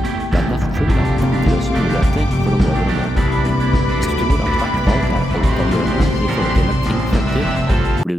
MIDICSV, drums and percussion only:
0, 0, Header, 1, 2, 480
1, 0, Start_track
1, 0, Tempo, 567108
1, 758, Time_signature, 4, 2, 24, 8
1, 6799, End_track
2, 0, Start_track
2, 0, Title_t, "Drums"
2, 39, Note_on_c, 9, 42, 65
2, 40, Note_on_c, 9, 63, 74
2, 123, Note_off_c, 9, 42, 0
2, 124, Note_off_c, 9, 63, 0
2, 167, Note_on_c, 9, 42, 40
2, 252, Note_off_c, 9, 42, 0
2, 277, Note_on_c, 9, 36, 105
2, 279, Note_on_c, 9, 62, 36
2, 279, Note_on_c, 9, 63, 77
2, 285, Note_on_c, 9, 38, 58
2, 361, Note_off_c, 9, 36, 0
2, 363, Note_off_c, 9, 62, 0
2, 363, Note_off_c, 9, 63, 0
2, 370, Note_off_c, 9, 38, 0
2, 405, Note_on_c, 9, 63, 48
2, 489, Note_off_c, 9, 63, 0
2, 522, Note_on_c, 9, 45, 86
2, 526, Note_on_c, 9, 64, 86
2, 606, Note_off_c, 9, 45, 0
2, 610, Note_off_c, 9, 64, 0
2, 649, Note_on_c, 9, 43, 91
2, 733, Note_off_c, 9, 43, 0
2, 748, Note_on_c, 9, 62, 29
2, 758, Note_on_c, 9, 36, 93
2, 759, Note_on_c, 9, 42, 77
2, 833, Note_off_c, 9, 62, 0
2, 842, Note_off_c, 9, 36, 0
2, 844, Note_off_c, 9, 42, 0
2, 884, Note_on_c, 9, 62, 27
2, 887, Note_on_c, 9, 42, 46
2, 969, Note_off_c, 9, 62, 0
2, 972, Note_off_c, 9, 42, 0
2, 984, Note_on_c, 9, 63, 82
2, 998, Note_on_c, 9, 42, 62
2, 1069, Note_off_c, 9, 63, 0
2, 1083, Note_off_c, 9, 42, 0
2, 1120, Note_on_c, 9, 63, 86
2, 1131, Note_on_c, 9, 42, 42
2, 1205, Note_off_c, 9, 63, 0
2, 1216, Note_off_c, 9, 42, 0
2, 1239, Note_on_c, 9, 36, 109
2, 1248, Note_on_c, 9, 38, 117
2, 1324, Note_off_c, 9, 36, 0
2, 1333, Note_off_c, 9, 38, 0
2, 1365, Note_on_c, 9, 62, 33
2, 1371, Note_on_c, 9, 42, 51
2, 1449, Note_off_c, 9, 62, 0
2, 1456, Note_off_c, 9, 42, 0
2, 1484, Note_on_c, 9, 42, 59
2, 1569, Note_off_c, 9, 42, 0
2, 1607, Note_on_c, 9, 64, 86
2, 1608, Note_on_c, 9, 42, 46
2, 1614, Note_on_c, 9, 38, 32
2, 1692, Note_off_c, 9, 64, 0
2, 1693, Note_off_c, 9, 42, 0
2, 1699, Note_off_c, 9, 38, 0
2, 1714, Note_on_c, 9, 36, 121
2, 1716, Note_on_c, 9, 42, 90
2, 1799, Note_off_c, 9, 36, 0
2, 1801, Note_off_c, 9, 42, 0
2, 1841, Note_on_c, 9, 42, 45
2, 1843, Note_on_c, 9, 62, 36
2, 1925, Note_off_c, 9, 42, 0
2, 1927, Note_off_c, 9, 62, 0
2, 1953, Note_on_c, 9, 42, 69
2, 1958, Note_on_c, 9, 63, 84
2, 2038, Note_off_c, 9, 42, 0
2, 2042, Note_off_c, 9, 63, 0
2, 2085, Note_on_c, 9, 42, 42
2, 2169, Note_off_c, 9, 42, 0
2, 2196, Note_on_c, 9, 63, 70
2, 2198, Note_on_c, 9, 36, 117
2, 2201, Note_on_c, 9, 38, 107
2, 2281, Note_off_c, 9, 63, 0
2, 2282, Note_off_c, 9, 36, 0
2, 2285, Note_off_c, 9, 38, 0
2, 2329, Note_on_c, 9, 42, 50
2, 2414, Note_off_c, 9, 42, 0
2, 2441, Note_on_c, 9, 46, 59
2, 2448, Note_on_c, 9, 64, 87
2, 2526, Note_off_c, 9, 46, 0
2, 2533, Note_off_c, 9, 64, 0
2, 2570, Note_on_c, 9, 42, 52
2, 2654, Note_off_c, 9, 42, 0
2, 2678, Note_on_c, 9, 42, 82
2, 2680, Note_on_c, 9, 36, 100
2, 2763, Note_off_c, 9, 42, 0
2, 2765, Note_off_c, 9, 36, 0
2, 2808, Note_on_c, 9, 42, 50
2, 2893, Note_off_c, 9, 42, 0
2, 2914, Note_on_c, 9, 63, 87
2, 2919, Note_on_c, 9, 42, 68
2, 2999, Note_off_c, 9, 63, 0
2, 3004, Note_off_c, 9, 42, 0
2, 3047, Note_on_c, 9, 42, 42
2, 3049, Note_on_c, 9, 63, 80
2, 3131, Note_off_c, 9, 42, 0
2, 3134, Note_off_c, 9, 63, 0
2, 3161, Note_on_c, 9, 36, 120
2, 3165, Note_on_c, 9, 38, 124
2, 3245, Note_off_c, 9, 36, 0
2, 3250, Note_off_c, 9, 38, 0
2, 3291, Note_on_c, 9, 42, 47
2, 3295, Note_on_c, 9, 62, 35
2, 3375, Note_off_c, 9, 42, 0
2, 3379, Note_off_c, 9, 62, 0
2, 3409, Note_on_c, 9, 42, 55
2, 3494, Note_off_c, 9, 42, 0
2, 3528, Note_on_c, 9, 64, 79
2, 3529, Note_on_c, 9, 42, 45
2, 3535, Note_on_c, 9, 38, 34
2, 3613, Note_off_c, 9, 64, 0
2, 3614, Note_off_c, 9, 42, 0
2, 3619, Note_off_c, 9, 38, 0
2, 3639, Note_on_c, 9, 36, 125
2, 3642, Note_on_c, 9, 42, 92
2, 3644, Note_on_c, 9, 62, 29
2, 3723, Note_off_c, 9, 36, 0
2, 3727, Note_off_c, 9, 42, 0
2, 3728, Note_off_c, 9, 62, 0
2, 3768, Note_on_c, 9, 42, 42
2, 3768, Note_on_c, 9, 62, 34
2, 3853, Note_off_c, 9, 42, 0
2, 3853, Note_off_c, 9, 62, 0
2, 3879, Note_on_c, 9, 63, 87
2, 3882, Note_on_c, 9, 42, 60
2, 3963, Note_off_c, 9, 63, 0
2, 3966, Note_off_c, 9, 42, 0
2, 4010, Note_on_c, 9, 42, 40
2, 4095, Note_off_c, 9, 42, 0
2, 4119, Note_on_c, 9, 63, 83
2, 4120, Note_on_c, 9, 36, 115
2, 4127, Note_on_c, 9, 38, 101
2, 4204, Note_off_c, 9, 36, 0
2, 4204, Note_off_c, 9, 63, 0
2, 4212, Note_off_c, 9, 38, 0
2, 4252, Note_on_c, 9, 42, 48
2, 4252, Note_on_c, 9, 62, 29
2, 4336, Note_off_c, 9, 42, 0
2, 4336, Note_off_c, 9, 62, 0
2, 4361, Note_on_c, 9, 64, 77
2, 4365, Note_on_c, 9, 46, 59
2, 4445, Note_off_c, 9, 64, 0
2, 4449, Note_off_c, 9, 46, 0
2, 4492, Note_on_c, 9, 42, 49
2, 4576, Note_off_c, 9, 42, 0
2, 4599, Note_on_c, 9, 42, 85
2, 4599, Note_on_c, 9, 54, 47
2, 4600, Note_on_c, 9, 36, 112
2, 4684, Note_off_c, 9, 36, 0
2, 4684, Note_off_c, 9, 42, 0
2, 4684, Note_off_c, 9, 54, 0
2, 4720, Note_on_c, 9, 62, 30
2, 4725, Note_on_c, 9, 42, 53
2, 4804, Note_off_c, 9, 62, 0
2, 4809, Note_off_c, 9, 42, 0
2, 4817, Note_on_c, 9, 63, 93
2, 4834, Note_on_c, 9, 42, 69
2, 4836, Note_on_c, 9, 54, 62
2, 4902, Note_off_c, 9, 63, 0
2, 4918, Note_off_c, 9, 42, 0
2, 4921, Note_off_c, 9, 54, 0
2, 4954, Note_on_c, 9, 63, 93
2, 4966, Note_on_c, 9, 42, 50
2, 5039, Note_off_c, 9, 63, 0
2, 5051, Note_off_c, 9, 42, 0
2, 5066, Note_on_c, 9, 62, 38
2, 5076, Note_on_c, 9, 36, 111
2, 5081, Note_on_c, 9, 38, 117
2, 5084, Note_on_c, 9, 54, 97
2, 5151, Note_off_c, 9, 62, 0
2, 5161, Note_off_c, 9, 36, 0
2, 5165, Note_off_c, 9, 38, 0
2, 5169, Note_off_c, 9, 54, 0
2, 5192, Note_on_c, 9, 62, 35
2, 5205, Note_on_c, 9, 42, 49
2, 5276, Note_off_c, 9, 62, 0
2, 5290, Note_off_c, 9, 42, 0
2, 5318, Note_on_c, 9, 42, 60
2, 5326, Note_on_c, 9, 54, 48
2, 5403, Note_off_c, 9, 42, 0
2, 5411, Note_off_c, 9, 54, 0
2, 5433, Note_on_c, 9, 64, 86
2, 5439, Note_on_c, 9, 42, 43
2, 5445, Note_on_c, 9, 38, 35
2, 5518, Note_off_c, 9, 64, 0
2, 5524, Note_off_c, 9, 42, 0
2, 5529, Note_off_c, 9, 38, 0
2, 5550, Note_on_c, 9, 42, 88
2, 5552, Note_on_c, 9, 36, 127
2, 5552, Note_on_c, 9, 62, 27
2, 5635, Note_off_c, 9, 42, 0
2, 5636, Note_off_c, 9, 36, 0
2, 5636, Note_off_c, 9, 62, 0
2, 5681, Note_on_c, 9, 42, 48
2, 5766, Note_off_c, 9, 42, 0
2, 5791, Note_on_c, 9, 42, 65
2, 5794, Note_on_c, 9, 63, 77
2, 5802, Note_on_c, 9, 54, 59
2, 5876, Note_off_c, 9, 42, 0
2, 5879, Note_off_c, 9, 63, 0
2, 5887, Note_off_c, 9, 54, 0
2, 5918, Note_on_c, 9, 42, 41
2, 6003, Note_off_c, 9, 42, 0
2, 6033, Note_on_c, 9, 36, 108
2, 6034, Note_on_c, 9, 63, 81
2, 6035, Note_on_c, 9, 38, 106
2, 6035, Note_on_c, 9, 54, 72
2, 6118, Note_off_c, 9, 36, 0
2, 6119, Note_off_c, 9, 63, 0
2, 6120, Note_off_c, 9, 38, 0
2, 6120, Note_off_c, 9, 54, 0
2, 6163, Note_on_c, 9, 42, 50
2, 6163, Note_on_c, 9, 62, 30
2, 6247, Note_off_c, 9, 42, 0
2, 6248, Note_off_c, 9, 62, 0
2, 6273, Note_on_c, 9, 46, 71
2, 6274, Note_on_c, 9, 64, 77
2, 6284, Note_on_c, 9, 54, 35
2, 6357, Note_off_c, 9, 46, 0
2, 6358, Note_off_c, 9, 64, 0
2, 6369, Note_off_c, 9, 54, 0
2, 6402, Note_on_c, 9, 42, 53
2, 6487, Note_off_c, 9, 42, 0
2, 6506, Note_on_c, 9, 62, 35
2, 6511, Note_on_c, 9, 42, 82
2, 6514, Note_on_c, 9, 36, 102
2, 6519, Note_on_c, 9, 54, 50
2, 6591, Note_off_c, 9, 62, 0
2, 6596, Note_off_c, 9, 42, 0
2, 6599, Note_off_c, 9, 36, 0
2, 6604, Note_off_c, 9, 54, 0
2, 6641, Note_on_c, 9, 42, 47
2, 6725, Note_off_c, 9, 42, 0
2, 6745, Note_on_c, 9, 63, 88
2, 6750, Note_on_c, 9, 42, 64
2, 6754, Note_on_c, 9, 54, 59
2, 6799, Note_off_c, 9, 42, 0
2, 6799, Note_off_c, 9, 54, 0
2, 6799, Note_off_c, 9, 63, 0
2, 6799, End_track
0, 0, End_of_file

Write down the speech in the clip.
Verden er full av endeløse muligheter for å nå våre mål. Hvis du tror at hvert valg er altavgjørende i forhold til en tenkt fremtid, blir